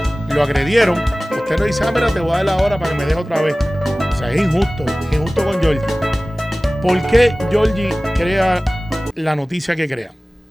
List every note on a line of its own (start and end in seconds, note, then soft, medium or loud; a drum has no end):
0.00 0.15 A1 medium
0.00 0.46 A3 medium
0.00 0.47 C#4 medium
0.00 0.47 E4 medium
0.00 0.29 E5 loud
0.04 kick medium
0.04 closed hi-hat medium
0.19 1.06 A1 medium
0.30 0.57 E5 loud
0.30 closed hi-hat medium
0.44 closed hi-hat medium
0.55 0.82 F#5 loud
0.55 kick loud
0.55 closed hi-hat medium
0.80 0.89 A3 medium
0.80 0.89 C#4 medium
0.80 0.90 E4 medium
0.80 0.88 E5 medium
0.80 cross-stick medium
0.80 closed hi-hat loud
0.89 0.95 E5 medium
0.94 1.17 A3 medium
0.94 1.18 C#4 medium
0.94 1.18 E4 medium
0.94 1.02 E5 loud
0.94 closed hi-hat medium
1.03 1.11 E5 medium
1.03 kick loud
1.03 closed hi-hat medium
1.12 1.19 E5 medium
1.20 1.27 E5 medium
1.20 cross-stick medium
1.30 1.56 A3 medium
1.30 1.57 C#4 medium
1.30 1.58 E4 medium
1.30 1.38 C5 loud
1.30 closed hi-hat medium
1.39 1.46 C5 medium
1.46 1.52 C5 medium
1.46 closed hi-hat medium
1.53 1.60 C5 medium
1.58 1.91 D2 loud
1.58 1.69 C5 medium
1.58 kick loud
1.58 closed hi-hat medium
1.70 1.75 C5 medium
1.76 1.83 C5 medium
1.82 1.90 A3 medium
1.82 1.91 D4 medium
1.82 1.91 F#4 medium
1.82 1.93 C5 medium
1.82 cross-stick medium
1.82 closed hi-hat medium
1.95 2.18 D2 medium
1.95 2.49 A3 medium
1.95 2.50 D4 medium
1.95 2.50 F#4 medium
1.95 2.32 E5 loud
1.95 closed hi-hat medium
2.08 kick medium
2.08 cross-stick medium
2.08 closed hi-hat medium
2.22 3.09 D2 medium
2.33 2.45 E5 loud
2.33 closed hi-hat medium
2.47 cross-stick medium
2.47 closed hi-hat medium
2.58 2.85 F#5 loud
2.58 kick loud
2.58 closed hi-hat medium
2.83 2.92 A3 medium
2.83 2.92 D4 medium
2.83 2.92 G#4 medium
2.83 3.37 E5 loud
2.83 cross-stick medium
2.83 closed hi-hat medium
2.97 3.20 A3 medium
2.97 3.20 D4 medium
2.97 3.21 F#4 medium
2.97 closed hi-hat medium
3.10 kick loud
3.10 closed hi-hat medium
3.34 3.60 A3 medium
3.34 3.60 D4 medium
3.34 3.61 F#4 medium
3.34 3.43 D5 loud
3.34 closed hi-hat medium
3.44 3.50 D5 medium
3.49 3.58 D5 medium
3.49 closed hi-hat medium
3.59 3.94 G1 loud
3.59 3.65 D5 medium
3.59 kick loud
3.59 closed hi-hat medium
3.66 3.73 D5 medium
3.75 3.80 D5 medium
3.81 3.93 B3 medium
3.81 3.88 D5 medium
3.86 3.94 D4 medium
3.86 3.94 G4 medium
3.86 3.96 D5 medium
3.86 cross-stick medium
3.86 closed hi-hat medium
3.98 4.21 G1 medium
3.98 4.52 B3 medium
3.98 4.52 D4 medium
3.98 4.52 E4 medium
3.98 4.37 E5 loud
3.98 closed hi-hat medium
4.11 kick medium
4.11 closed hi-hat medium
4.24 4.56 B1 medium
4.37 4.61 E5 loud
4.37 closed hi-hat medium
4.51 closed hi-hat medium
4.62 5.49 E1 loud
4.62 4.88 F#5 loud
4.62 kick loud
4.62 closed hi-hat medium
4.86 4.95 B3 medium
4.86 4.95 E4 medium
4.86 4.95 G#4 medium
4.86 5.39 E5 medium
4.86 cross-stick medium
4.86 closed hi-hat medium
5.00 5.23 B3 medium
5.00 5.23 E4 medium
5.00 5.23 G#4 medium
5.00 closed hi-hat medium
5.13 kick loud
5.13 closed hi-hat medium
5.27 cross-stick medium
5.36 5.62 B3 medium
5.36 5.63 E4 medium
5.36 5.63 G#4 medium
5.36 5.43 C#5 loud
5.36 closed hi-hat medium
5.45 5.53 C#5 medium
5.52 5.59 C#5 medium
5.52 closed hi-hat medium
5.60 5.96 A1 loud
5.60 5.67 C#5 medium
5.60 kick loud
5.60 closed hi-hat medium
5.68 5.75 C#5 medium
5.77 5.82 C#5 medium
5.83 5.96 C#4 medium
5.83 5.90 C#5 medium
5.88 5.96 E4 medium
5.88 5.97 A4 medium
5.88 5.99 C#5 medium
5.88 cross-stick medium
5.88 closed hi-hat medium
6.01 6.23 A1 medium
6.01 6.55 C#4 medium
6.01 6.55 E4 medium
6.01 6.56 A4 medium
6.01 6.37 E5 loud
6.01 closed hi-hat medium
6.13 kick medium
6.13 cross-stick medium
6.13 closed hi-hat medium
6.26 6.58 A1 medium
6.38 6.65 E5 loud
6.38 closed hi-hat medium
6.52 cross-stick medium
6.52 closed hi-hat medium
6.64 6.86 D2 loud
6.64 6.75 D5 medium
6.64 kick loud
6.64 closed hi-hat medium
6.88 7.11 E1 medium
6.88 6.97 D4 medium
6.88 6.98 F#4 medium
6.88 6.98 A4 medium
6.88 6.95 F#5 medium
6.88 cross-stick medium
6.88 closed hi-hat medium
6.97 7.03 F#5 medium
7.02 7.25 D4 medium
7.02 7.25 F#4 medium
7.02 7.26 A4 medium
7.02 7.09 F#5 loud
7.02 closed hi-hat medium
7.10 7.37 F#1 loud
7.10 7.18 F#5 medium
7.15 kick loud
7.15 closed hi-hat medium
7.19 7.26 F#5 medium
7.27 7.35 F#5 medium
7.39 7.62 G#1 medium
7.39 7.65 D4 medium
7.39 7.66 F#4 medium
7.39 7.66 A4 medium
7.39 7.47 C#5 medium
7.39 closed hi-hat medium
7.48 7.55 C#5 medium
7.53 7.62 C#5 medium
7.53 closed hi-hat medium
7.63 7.99 A1 loud
7.63 7.68 C#5 medium
7.63 kick loud
7.63 closed hi-hat medium
7.70 7.77 C#5 medium
7.79 7.83 C#5 medium
7.85 7.91 C#5 medium
7.90 7.98 C#4 medium
7.90 7.99 E4 medium
7.90 7.99 A4 medium
7.90 8.00 C#5 medium
7.90 cross-stick medium
7.90 closed hi-hat medium
8.04 8.26 A1 medium
8.04 8.57 C#4 medium
8.04 8.57 E4 medium
8.04 8.58 A4 medium
8.04 8.39 E5 loud
8.04 closed hi-hat medium
8.16 kick medium
8.16 closed hi-hat medium
8.30 9.11 A1 medium
8.40 8.67 E5 medium
8.40 closed hi-hat medium
8.55 closed hi-hat medium
8.67 8.78 F#5 loud
8.67 kick loud
8.67 closed hi-hat medium
8.91 8.99 C#4 medium
8.91 9.00 E4 medium
8.91 9.00 B4 medium
8.91 9.11 E5 medium
8.91 cross-stick medium
8.91 closed hi-hat medium
9.05 9.11 C#4 medium
9.05 9.11 E4 medium
9.05 9.11 A4 medium
9.05 closed hi-hat medium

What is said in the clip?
lo agredieron, usted no dice, ah, mira, te voy a dar la hora para que me deje otra vez. O sea, es injusto, es injusto con Georgie. ¿Por qué Georgie crea la noticia que crea?